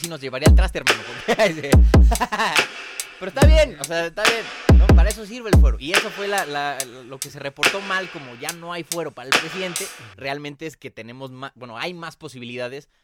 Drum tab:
HH |x-x-x---x-x-x-x-|x-x-x---x-x-x-x-|x-x-x---x-x-x-o-|
CP |----x-------x---|----x-------x---|----x-------x---|
BD |--o-----oo------|o-----oo--o-----|----------------|